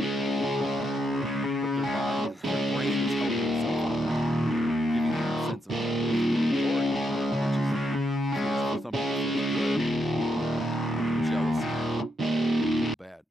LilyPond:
\new Staff \with { instrumentName = "Distorted electric guitar" } { \clef bass \time 4/4 \key des \lydian \tempo 4 = 74 <des aes des'>8 <des aes des'>16 <aes des'>16 <des aes des'>8 <des aes des'>8. <aes des'>8. <des aes des'>8 <des aes des'>16 <aes des'>16 | <ees, bes, ees>8 <ees, bes, ees>16 <bes, ees>16 <ees, bes, ees>8 <ees, bes, ees>8. <bes, ees>8. <ees, bes, ees>8 <ees, bes, ees>16 <bes, ees>16 | <des aes des'>8 <des aes des'>16 <aes des'>16 <des aes des'>8 <des aes des'>8. <aes des'>8. <des aes des'>8 <des aes des'>16 <aes des'>16 | <ees, bes, ees>8 <ees, bes, ees>16 <bes, ees>16 <ees, bes, ees>8 <ees, bes, ees>8. <bes, ees>8. <ees, bes, ees>8 <ees, bes, ees>16 <bes, ees>16 | }